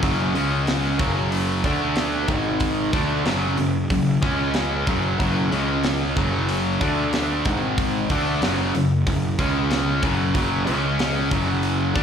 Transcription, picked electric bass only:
0.03 0.33 F#1 medium
0.34 0.95 C#2 medium
1.00 1.60 F#1 medium
1.65 2.25 D2 medium
2.29 2.89 G#1 medium
2.94 3.24 D2 medium
3.26 3.56 F#1 medium
3.59 3.89 F#1 medium
3.91 4.21 F#1 medium
4.22 4.83 C#2 medium
4.87 5.17 F#1 medium
5.20 5.50 F#1 medium
5.53 6.13 C#2 medium
6.17 6.77 F#1 medium
6.82 7.42 D2 medium
7.46 8.06 G#1 medium
8.10 8.40 D2 medium
8.42 8.72 F#1 medium
8.75 9.05 F#1 medium
9.07 9.36 F#1 medium
9.39 9.99 C#2 loud
10.03 10.33 F#1 medium
10.35 10.65 F#1 loud
10.69 11.28 C#2 medium
11.32 11.92 F#1 medium
11.96 12.03 D2 medium

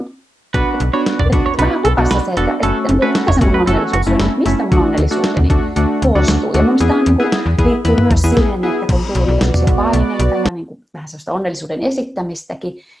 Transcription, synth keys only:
0.54 0.80 B3 medium
0.54 0.80 D4 medium
0.54 0.80 F#4 medium
0.93 1.19 B3 medium
0.93 1.19 D4 medium
0.93 1.19 F#4 medium
1.33 1.50 B3 medium
1.33 1.50 D4 medium
1.33 1.50 F#4 medium
1.59 1.84 B3 medium
1.59 1.84 D4 medium
1.59 1.84 F#4 medium
1.98 2.24 B3 medium
1.98 2.24 D4 medium
1.98 2.24 F#4 medium
2.37 2.54 B3 medium
2.37 2.54 D4 medium
2.37 2.54 F#4 medium
2.63 2.89 A3 medium
2.63 2.89 C#4 medium
2.63 2.89 F#4 medium
3.02 3.28 A3 medium
3.02 3.28 C#4 medium
3.02 3.28 F#4 medium
3.41 3.59 A3 medium
3.41 3.59 C#4 medium
3.41 3.59 F#4 medium
3.67 3.93 A3 medium
3.67 3.93 C#4 medium
3.67 3.93 F#4 medium
4.07 4.32 A3 medium
4.07 4.32 C#4 medium
4.07 4.32 E4 medium
4.46 4.63 A3 medium
4.46 4.63 C#4 medium
4.46 4.63 E4 medium
4.72 4.98 A3 medium
4.72 4.98 D4 medium
4.72 4.98 F#4 medium
5.11 5.37 A3 medium
5.11 5.37 D4 medium
5.11 5.37 F#4 medium
5.50 5.67 A3 medium
5.50 5.67 D4 medium
5.50 5.67 F#4 medium
5.76 6.02 A3 medium
5.76 6.02 D4 medium
5.76 6.02 F#4 medium
6.15 6.41 A3 medium
6.15 6.41 D4 medium
6.15 6.41 F#4 medium
6.54 6.72 A3 medium
6.54 6.72 D4 medium
6.54 6.72 F#4 medium
6.81 7.06 B3 medium
6.81 7.06 E4 medium
6.81 7.06 G#4 medium
7.20 7.45 B3 medium
7.20 7.45 E4 medium
7.20 7.45 G#4 medium
7.59 7.76 B3 medium
7.59 7.76 E4 medium
7.59 7.76 G#4 medium
7.85 8.11 B3 medium
7.85 8.11 E4 medium
7.85 8.11 B4 medium
8.24 8.50 B3 medium
8.24 8.50 E4 medium
8.24 8.50 G#4 medium
8.63 8.80 B3 medium
8.63 8.80 E4 medium
8.63 8.80 G#4 medium

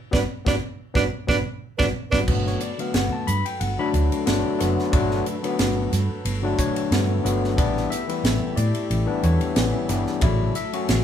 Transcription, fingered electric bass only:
0.13 0.24 G1 medium
0.46 0.58 G1 medium
0.95 1.08 G1 medium
1.28 1.42 G1 medium
1.80 1.91 G1 medium
2.13 2.24 G1 medium
2.28 2.55 G1 medium
2.94 3.09 G1 medium
3.28 3.42 G2 medium
3.61 3.75 G1 medium
3.94 4.08 D2 medium
4.27 4.42 G1 medium
4.61 4.75 F#1 medium
4.93 5.20 G1 medium
5.60 5.86 G1 medium
5.92 6.07 G2 medium
6.10 muted fingered electric bass stroke soft
6.25 6.52 G1 medium
6.91 7.18 G2 medium
7.25 7.58 G1 medium
7.58 7.85 A1 medium
8.24 8.38 A1 medium
8.42 muted fingered electric bass stroke soft
8.57 8.72 A2 medium
8.90 9.05 A1 medium
9.23 9.38 E2 medium
9.42 muted fingered electric bass stroke soft
9.56 9.71 A1 medium
9.89 10.04 G1 medium
10.22 10.49 A1 medium
10.89 11.04 A1 medium

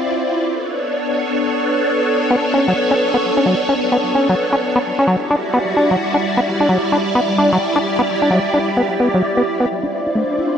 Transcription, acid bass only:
2.31 2.36 B3 loud
2.54 2.67 C#4 medium
2.68 2.73 F#3 medium
2.91 2.94 C#4 loud
3.14 3.17 B3 loud
3.37 3.45 C#4 medium
3.46 3.55 F#3 medium
3.69 3.74 C#4 loud
3.92 3.97 B3 loud
4.15 4.29 C#4 medium
4.29 4.35 F#3 medium
4.53 4.56 C#4 loud
4.76 4.79 B3 loud
4.99 5.07 C#4 medium
5.07 5.16 F#3 medium
5.30 5.36 D4 loud
5.54 5.59 B3 loud
5.77 5.90 D4 medium
5.91 5.97 F#3 medium
6.14 6.17 D4 loud
6.37 6.41 B3 loud
6.60 6.69 D4 medium
6.69 6.78 F#3 medium
6.92 6.98 D4 loud
7.15 7.21 B3 loud
7.38 7.52 D4 medium
7.53 7.58 F#3 medium
7.76 7.79 D4 loud
7.99 8.02 B3 loud
8.22 8.30 D4 medium
8.31 8.40 F#3 medium
8.54 8.59 D4 loud
8.77 8.82 B3 loud
9.00 9.09 B3 medium
9.14 9.22 F#3 medium
9.37 9.43 B3 medium
9.60 9.66 B3 loud
9.83 9.87 D4 loud
10.06 10.15 E4 medium
10.15 10.24 A3 medium
10.38 10.44 E4 loud

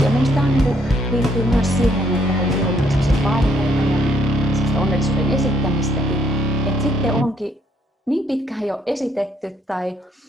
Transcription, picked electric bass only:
0.00 0.56 C#1 loud
0.59 0.88 C#1 medium
0.90 1.49 B1 medium
1.53 1.82 F#1 loud
1.84 2.74 F#1 loud
2.79 3.08 C#1 medium
3.10 3.28 C#1 medium
3.42 7.12 C#1 medium

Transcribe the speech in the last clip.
Ja mun mielestä tämä niin kuin, liittyy myös siihen, että kun on tullut niitä semmoisia paineita ja niin kuin, vähän sellaista onnellisuuden esittämistäkin, että sitten onkin niin pitkään jo esitetty tai